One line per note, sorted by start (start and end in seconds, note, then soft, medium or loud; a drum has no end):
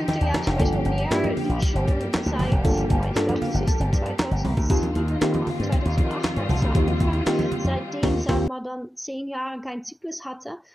0.00 4.66 F3 medium
0.00 0.56 C4 medium
0.00 0.56 D#4 medium
0.00 4.66 G4 medium
0.08 0.18 D#3 medium
0.08 0.32 G5 medium
0.08 snare medium
0.08 closed hi-hat medium
0.08 muted conga soft
0.08 high conga medium
0.21 0.31 D#2 medium
0.21 closed hi-hat medium
0.34 0.58 A#5 medium
0.34 snare loud
0.34 closed hi-hat medium
0.34 muted conga soft
0.34 high conga medium
0.34 low conga medium
0.47 0.60 F1 medium
0.47 snare loud
0.47 closed hi-hat soft
0.59 0.79 G1 loud
0.59 4.66 G3 medium
0.59 0.91 A#3 medium
0.59 4.66 A#3 medium
0.59 0.91 D4 medium
0.59 0.91 F4 medium
0.59 0.91 A4 loud
0.59 kick loud
0.59 closed hi-hat medium
0.59 low conga medium
0.73 closed hi-hat soft
0.73 high conga medium
0.85 1.04 G1 loud
0.85 closed hi-hat medium
0.85 muted conga soft
0.98 closed hi-hat medium
1.11 1.30 G2 loud
1.11 1.74 A#3 loud
1.11 1.74 D4 medium
1.11 1.74 F4 medium
1.11 1.74 G4 loud
1.11 snare loud
1.11 clap loud
1.11 closed hi-hat medium
1.24 closed hi-hat medium
1.24 high conga medium
1.37 open hi-hat medium
1.37 low conga medium
1.49 1.59 A#1 medium
1.49 closed hi-hat soft
1.62 kick loud
1.62 closed hi-hat medium
1.75 1.85 G1 medium
1.75 closed hi-hat medium
1.88 2.07 G2 loud
1.88 kick medium
1.88 closed hi-hat medium
1.88 muted conga soft
1.88 high conga medium
2.01 closed hi-hat medium
2.13 snare loud
2.13 clap loud
2.13 closed hi-hat medium
2.13 muted conga soft
2.13 high conga medium
2.26 2.36 D2 medium
2.26 closed hi-hat medium
2.39 2.48 G1 loud
2.39 open hi-hat medium
2.39 muted conga soft
2.39 high conga medium
2.39 low conga medium
2.52 2.65 F1 loud
2.52 kick loud
2.52 closed hi-hat soft
2.64 2.84 G1 loud
2.64 2.96 A#3 medium
2.64 2.96 D4 medium
2.64 2.96 F4 medium
2.64 2.96 A4 loud
2.64 kick loud
2.64 closed hi-hat medium
2.64 muted conga soft
2.64 low conga medium
2.77 closed hi-hat medium
2.77 high conga medium
2.90 3.09 G1 loud
2.90 kick medium
2.90 closed hi-hat medium
2.90 muted conga soft
3.03 closed hi-hat medium
3.16 3.35 G2 loud
3.16 3.79 A#3 medium
3.16 3.79 D4 medium
3.16 3.79 F4 medium
3.16 3.79 A4 loud
3.16 snare loud
3.16 clap loud
3.16 closed hi-hat medium
3.16 muted conga soft
3.29 closed hi-hat medium
3.29 high conga medium
3.42 3.66 F5 medium
3.42 open hi-hat medium
3.42 muted conga soft
3.42 low conga medium
3.54 3.64 G1 medium
3.54 closed hi-hat medium
3.67 4.15 A5 medium
3.67 kick loud
3.67 closed hi-hat medium
3.80 3.89 G1 medium
3.80 closed hi-hat medium
3.93 4.12 G2 loud
3.93 kick medium
3.93 closed hi-hat medium
3.93 high conga medium
4.06 closed hi-hat medium
4.18 4.67 A#5 medium
4.18 snare loud
4.18 clap loud
4.18 closed hi-hat medium
4.18 muted conga soft
4.18 high conga medium
4.31 4.41 G1 medium
4.31 closed hi-hat medium
4.44 4.54 C2 medium
4.44 open hi-hat medium
4.44 high conga medium
4.44 low conga medium
4.57 4.67 D2 medium
4.57 kick loud
4.57 closed hi-hat soft
4.70 4.89 D#2 loud
4.70 8.48 D#3 medium
4.70 8.48 G3 medium
4.70 5.01 A#3 medium
4.70 8.48 C4 medium
4.70 5.01 C4 medium
4.70 8.48 F4 loud
4.70 5.02 F4 medium
4.70 5.02 G4 loud
4.70 kick loud
4.70 closed hi-hat loud
4.70 low conga medium
4.83 closed hi-hat soft
4.83 high conga medium
4.95 5.15 D#2 medium
4.95 closed hi-hat medium
4.95 muted conga soft
5.08 closed hi-hat medium
5.21 5.40 D#3 loud
5.21 5.84 A#3 medium
5.21 5.84 C4 medium
5.21 5.84 F4 medium
5.21 5.85 G4 loud
5.21 snare loud
5.21 clap loud
5.21 closed hi-hat medium
5.21 muted conga soft
5.34 closed hi-hat medium
5.34 high conga loud
5.47 open hi-hat medium
5.47 muted conga soft
5.47 low conga medium
5.60 5.69 G2 medium
5.60 closed hi-hat medium
5.72 kick loud
5.72 closed hi-hat medium
5.72 muted conga soft
5.86 5.99 D#2 loud
5.86 closed hi-hat medium
5.98 6.17 D#3 loud
5.98 kick medium
5.98 closed hi-hat medium
5.98 muted conga soft
5.98 high conga medium
6.11 closed hi-hat medium
6.23 snare loud
6.23 clap medium
6.23 closed hi-hat medium
6.23 muted conga soft
6.23 high conga medium
6.36 6.46 G2 loud
6.36 closed hi-hat medium
6.49 6.59 C2 medium
6.49 open hi-hat medium
6.49 muted conga soft
6.49 high conga medium
6.49 low conga medium
6.62 6.72 D2 loud
6.62 kick loud
6.62 closed hi-hat soft
6.75 6.94 D#2 loud
6.75 7.06 A#3 medium
6.75 7.07 C4 medium
6.75 7.07 F4 medium
6.75 7.07 G4 medium
6.75 kick loud
6.75 closed hi-hat loud
6.75 muted conga soft
6.75 low conga medium
6.88 closed hi-hat soft
6.88 high conga medium
7.00 7.20 D#2 loud
7.00 kick medium
7.00 closed hi-hat medium
7.00 muted conga soft
7.13 closed hi-hat medium
7.26 7.45 D#3 loud
7.26 7.78 A#3 medium
7.26 7.78 C4 medium
7.26 7.78 F4 medium
7.26 7.78 G4 loud
7.26 snare loud
7.26 clap loud
7.26 closed hi-hat medium
7.39 closed hi-hat medium
7.39 high conga loud
7.52 closed hi-hat medium
7.52 low conga medium
7.64 7.74 F2 medium
7.64 closed hi-hat soft
8.03 8.21 D#2 loud
8.03 8.20 A#3 loud
8.03 8.21 C4 loud
8.03 8.21 F4 loud
8.03 8.21 G4 loud
8.03 kick loud
8.03 snare loud
8.03 crash medium
8.28 8.46 D#2 loud
8.28 8.46 A#3 loud
8.28 8.46 C4 loud
8.28 8.46 F4 loud
8.28 8.47 G4 loud
8.28 kick loud
8.28 snare loud
8.28 crash medium